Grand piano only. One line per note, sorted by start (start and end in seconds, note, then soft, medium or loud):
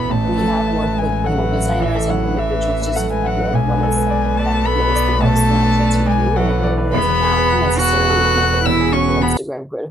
0.00 0.11 E2 soft
0.00 0.12 B2 soft
0.00 0.12 E4 soft
0.00 0.12 A4 soft
0.00 0.12 B4 soft
0.00 0.12 C#5 medium
0.10 1.78 A1 medium
0.24 0.47 B4 soft
0.38 0.61 A4 soft
0.53 0.76 B4 soft
0.67 0.90 E5 soft
0.82 1.05 B4 soft
0.96 1.19 E5 soft
1.09 1.33 B4 soft
1.24 1.38 A4 soft
1.38 1.61 B4 soft
1.52 1.75 E5 soft
1.66 1.89 B4 soft
1.80 3.49 A1 medium
1.95 2.18 A4 soft
2.08 2.32 E4 soft
2.24 2.47 B4 soft
2.38 2.62 E5 soft
2.52 2.76 B4 soft
2.67 2.91 E5 soft
2.81 3.05 B4 soft
2.96 3.11 A4 soft
3.11 3.34 B4 soft
3.25 3.48 E5 medium
3.39 3.54 B4 soft
3.53 5.18 B1 medium
3.68 3.91 B4 medium
3.83 4.05 A4 medium
3.96 4.19 B4 medium
4.10 4.33 D5 medium
4.24 4.47 B4 medium
4.39 4.61 D5 medium
4.53 4.75 B4 soft
4.67 4.81 A4 medium
4.81 5.03 B4 medium
4.95 5.17 D5 medium
5.09 5.32 B4 medium
5.22 6.89 B1 medium
5.36 5.59 A4 medium
5.50 5.73 D4 medium
5.64 5.87 B4 medium
5.79 6.02 D5 medium
5.93 6.16 B4 medium
6.06 6.30 D5 medium
6.22 6.45 B4 medium
6.36 6.50 A4 medium
6.50 6.73 B4 medium
6.64 6.87 D5 medium
6.78 6.92 B4 medium
6.94 8.62 E2 medium
7.08 7.31 B4 medium
7.23 7.46 G#4 medium
7.38 7.60 B4 medium
7.52 7.75 F#5 medium
7.66 7.89 B4 medium
7.81 8.04 F#5 medium
7.96 8.18 B4 medium
8.09 8.23 A4 medium
8.24 8.46 B4 medium
8.37 8.60 F#5 medium
8.53 8.75 B4 medium
8.66 9.37 E2 medium
8.80 9.02 G#4 medium
8.94 9.16 F#4 medium
9.08 9.31 B4 medium
9.23 9.37 F#5 medium